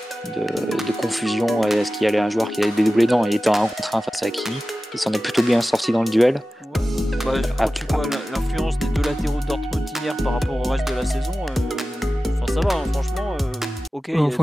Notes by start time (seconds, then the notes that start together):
Already playing: F#5
0.03 closed hi-hat
0.11 B4, open hi-hat
0.26 closed hi-hat
0.48 finger snap
0.57 A3 C#4 E4 G#4, open hi-hat
0.71 A3 C#4 E4 G#4, closed hi-hat
0.80 clap
0.94 closed hi-hat
1.03 E4, finger snap, open hi-hat
1.17 closed hi-hat
1.25 F#4
1.40 closed hi-hat
1.48 A3 C#4 E4 G#4, finger snap, open hi-hat
1.63 finger snap, closed hi-hat
1.71 D#4, clap
1.86 closed hi-hat
1.94 open hi-hat
2.09 closed hi-hat
2.17 D#4
2.40 A3 C#4 E4 G#4, open hi-hat
2.55 closed hi-hat
2.63 D#4, clap
2.78 closed hi-hat
2.86 A3 C#4 E4 G#4, open hi-hat
3.00 closed hi-hat
3.09 B4
3.23 closed hi-hat
3.32 open hi-hat
3.46 D#5, closed hi-hat
3.55 clap
3.69 closed hi-hat
3.77 D#5, open hi-hat
3.92 closed hi-hat
4.15 finger snap
4.23 B3 D#4 F#4 A#4, open hi-hat
4.38 B3 D#4 F#4 G#4 A#4, closed hi-hat
4.46 clap
4.61 closed hi-hat
4.69 G#4, finger snap, open hi-hat
4.84 closed hi-hat
4.92 A4
5.06 closed hi-hat
5.15 C4 E4 G4 B4, finger snap, open hi-hat
5.29 finger snap, closed hi-hat
5.38 F#4, clap
5.52 closed hi-hat
5.61 open hi-hat
5.75 closed hi-hat
5.84 F#4
6.06 C4 E4 G4 B4, open hi-hat
6.21 closed hi-hat
6.75 F#1 A3 C#4 E4 G#4 F#5, kick, closed hi-hat, crash
6.98 F#1, open hi-hat
7.12 B4
7.21 clap, closed hi-hat
7.35 F#1, closed hi-hat
7.43 B4, open hi-hat
7.58 closed hi-hat
7.67 closed hi-hat
7.81 finger snap
7.89 A3 C#4 E4 G#4, kick, open hi-hat
8.04 A3 C#4 E4 G#4, closed hi-hat
8.12 clap
8.27 closed hi-hat
8.35 F#1 E4, finger snap, open hi-hat
8.58 F#1 F#4, closed hi-hat
8.81 F#1 A3 C#4 E4 G#4, finger snap, open hi-hat
8.96 finger snap, kick
9.04 D#4, clap, closed hi-hat
9.19 F#1, closed hi-hat
9.27 open hi-hat
9.42 closed hi-hat
9.50 D#4, closed hi-hat
9.73 A3 C#4 E4 G#4, kick, open hi-hat
9.87 closed hi-hat
9.96 D#4, clap
10.10 closed hi-hat
10.19 F#1 A3 C#4 E4 G#4, open hi-hat
10.42 G#1 B4, kick, closed hi-hat
10.65 G#1, open hi-hat
10.79 D#5
10.87 clap, closed hi-hat
11.02 G#1, closed hi-hat
11.10 D#5, open hi-hat
11.25 closed hi-hat
11.33 closed hi-hat
11.48 finger snap
11.56 B3 D#4 F#4 A#4, kick, open hi-hat
11.71 B3 D#4 F#4 G#4 A#4, closed hi-hat
11.79 clap
11.94 closed hi-hat
12.02 G#1 G#4, finger snap, open hi-hat
12.25 A1 A4, closed hi-hat
12.48 A1 C4 E4 G4 B4, finger snap, open hi-hat
12.62 finger snap, kick
12.71 F#4, clap, closed hi-hat
12.85 A1, closed hi-hat
12.94 open hi-hat
13.08 closed hi-hat
13.16 F#4, closed hi-hat
13.39 A2, kick, open hi-hat
13.54 closed hi-hat
13.62 E4, clap
13.77 A1, closed hi-hat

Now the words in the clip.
de, de confusion. Est-ce qu'il y allait un joueur qui allait dédoubler Non, il était en contre un face à Hakimi. Il s'en est plutôt bien sorti dans le duel. Ouais, ouais. Bah, euh, quand tu vois l'influence des deux latéraux de Dortmund hier par rapport au reste de la saison, euh, enfin ça va, hein, franchement. Euh, ok.